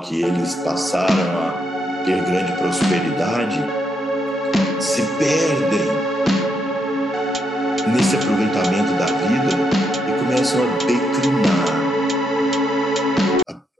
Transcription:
0.23 C#4 A4 F#5
1.09 snare
2.82 snare
3.68 C#5
4.54 snare
6.27 snare
7.13 F#5
7.35 closed hi-hat
7.78 closed hi-hat
8.00 snare
8.21 closed hi-hat
8.64 closed hi-hat
9.08 closed hi-hat
9.51 closed hi-hat
9.72 snare
9.94 closed hi-hat
10.37 closed hi-hat
10.59 B5
10.80 closed hi-hat
11.23 closed hi-hat
11.45 snare
11.67 closed hi-hat
12.10 closed hi-hat
12.53 closed hi-hat
12.96 closed hi-hat
13.18 snare, swell
13.39 closed hi-hat

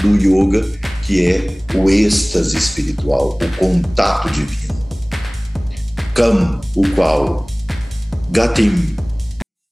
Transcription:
0.09 A1
0.20 A1, open hi-hat
0.31 A1, closed hi-hat
0.41 kick, closed hi-hat
0.52 A1
0.62 A1, open hi-hat
0.74 A1, closed hi-hat
0.84 kick, clap, closed hi-hat
0.95 A1, open hi-hat
1.05 A1, open hi-hat
1.17 A1, closed hi-hat
1.27 kick, closed hi-hat
1.38 A1, clap
1.48 A1, kick, open hi-hat
1.59 A1, closed hi-hat
1.70 kick, clap, closed hi-hat
1.81 A1
1.91 A1, open hi-hat
2.02 A1, closed hi-hat
2.13 kick, closed hi-hat, crash, ride
2.24 G#1, ride
2.34 G#1, open hi-hat, ride
2.45 G#1, closed hi-hat, ride
2.55 kick, clap, closed hi-hat, ride
2.67 G#1, ride
2.77 G#1, open hi-hat, ride
2.88 G#1, closed hi-hat, ride
2.98 kick, closed hi-hat, ride
3.09 G#1, ride
3.20 G#1, open hi-hat, ride
3.31 G#1, closed hi-hat, ride
3.41 kick, clap, closed hi-hat, ride
3.52 G#1, clap, ride
3.63 G#1, open hi-hat, ride
3.74 G#1, closed hi-hat, ride
3.84 kick, closed hi-hat, ride
3.95 G#1, ride
4.05 G#1, open hi-hat, ride
4.17 G#1, closed hi-hat, ride
4.27 kick, clap, closed hi-hat, ride
4.38 G#1, open hi-hat, ride
4.48 G#1, open hi-hat, ride
4.59 G#1, closed hi-hat, ride
4.70 kick, closed hi-hat, ride
4.81 G#1, ride
4.91 G#1, kick, open hi-hat, ride
5.02 G#1, closed hi-hat, ride
5.12 kick, clap, closed hi-hat, ride
5.24 G#1, clap, ride
5.34 G#1, open hi-hat, ride
5.45 G#1, closed hi-hat, ride
5.55 kick, closed hi-hat, ride
5.67 G#1, ride
5.77 G#1, open hi-hat, ride
5.88 G#1, closed hi-hat, ride
5.98 kick, clap, closed hi-hat, ride
6.09 G#1, ride
6.20 G#1, open hi-hat, ride
6.31 G#1, closed hi-hat, ride
6.41 kick, closed hi-hat, ride
6.52 G#1, ride
6.62 G#1, open hi-hat, ride
6.74 G#1, closed hi-hat, ride
6.84 kick, clap, closed hi-hat, ride
6.95 G#1, clap, ride
7.05 G#1, open hi-hat, ride
7.17 G#1, closed hi-hat, ride
7.27 kick, closed hi-hat, ride
7.38 G#1, ride
7.48 G#1, open hi-hat, ride
7.59 G#1, closed hi-hat, ride
7.70 kick, clap, closed hi-hat, ride
7.81 G#1, open hi-hat, ride
7.91 G#1, open hi-hat, ride
8.02 G#1, closed hi-hat, ride
8.13 kick, closed hi-hat, ride
8.24 G#1, ride
8.34 G#1, kick, open hi-hat, ride
8.45 G#1, closed hi-hat, ride
8.55 kick, clap, closed hi-hat, ride
8.67 G#1, clap, ride
8.77 G#1, open hi-hat, ride
8.88 G#1, closed hi-hat, ride
8.98 kick, closed hi-hat, ride
9.09 A1, ride
9.20 A1, open hi-hat, ride
9.31 A1, closed hi-hat, ride

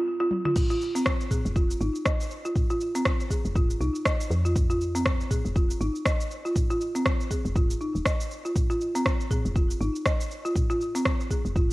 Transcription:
0.20 F4
0.31 high tom
0.45 F4, mid tom
0.56 kick, mid tom, crash, shaker
0.70 F4, shaker
0.81 shaker
0.95 C4, shaker
1.06 kick, cross-stick, shaker
1.20 shaker
1.31 G#4, kick, mid tom, shaker
1.45 F1, shaker
1.56 F4, kick, shaker
1.70 shaker
1.81 G#1 D#4, shaker
1.95 shaker
2.06 D#5, kick, cross-stick, shaker
2.20 shaker
2.31 shaker
2.45 F4, shaker
2.55 kick, mid tom, shaker
2.70 F4, shaker
2.81 shaker
2.95 C4, shaker
3.06 kick, cross-stick, shaker
3.20 shaker
3.31 G#4, kick, shaker
3.45 F1, shaker
3.56 F4, kick, mid tom, shaker
3.70 shaker
3.81 C2 D#4, shaker
3.95 shaker
4.05 D#5, kick, cross-stick, shaker
4.20 shaker
4.30 F2, shaker
4.45 F4, shaker
4.55 kick, mid tom, shaker
4.70 F4, shaker
4.81 shaker
4.95 C4, shaker
5.06 kick, cross-stick, shaker
5.20 shaker
5.31 G#4, kick, mid tom, shaker
5.45 F1, shaker
5.56 F4, kick, shaker
5.70 shaker
5.81 G#1 D#4, shaker
5.95 shaker
6.05 D#5, kick, cross-stick, shaker
6.20 shaker
6.31 shaker
6.45 F4, shaker
6.55 kick, mid tom, shaker
6.70 F4, shaker
6.81 shaker
6.95 C4, shaker
7.06 kick, cross-stick, shaker
7.20 shaker
7.31 G#4, kick, shaker
7.45 F1, shaker
7.56 F4, kick, mid tom, shaker
7.70 shaker
7.81 D#4, shaker
7.95 D#1, shaker
8.06 D#5, kick, cross-stick, shaker
8.21 shaker
8.31 shaker
8.45 F4, shaker
8.55 kick, mid tom, shaker
8.70 F4, shaker
8.81 shaker
8.95 C4, shaker
9.06 kick, cross-stick, shaker
9.21 shaker
9.31 G#4, kick, mid tom, shaker
9.45 F1, shaker
9.56 F4, kick, shaker
9.71 shaker
9.81 G#1 D#4, shaker
9.96 shaker
10.06 D#5, kick, cross-stick, shaker
10.21 shaker
10.31 shaker
10.45 F4, shaker
10.56 kick, mid tom, shaker
10.70 F4, shaker
10.81 shaker
10.95 C4, shaker
11.06 kick, cross-stick, shaker
11.20 shaker
11.31 G#4, kick, shaker
11.45 F1, shaker
11.56 F4, kick, mid tom, shaker

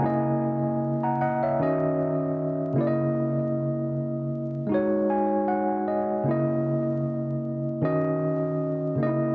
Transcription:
Already playing: G#5
0.00 C#3 A#3 E4
0.06 D#5
1.03 F#5 A#5
1.21 D#5 F#5
1.43 C#5 E5
1.59 D#3 C#4 F#4 D#5
2.73 C#3 A#3
2.78 E4 D5
2.87 D#5
4.67 G#3 D#4
4.72 F#4 C#5
5.10 G#5
5.48 F#5
5.88 D#5
6.23 C#3 A#3
6.28 E4 D#5
7.82 D#3 C#4 F#4 D#5
8.96 C#3 A#3
9.00 D#4 D#5
9.07 E4

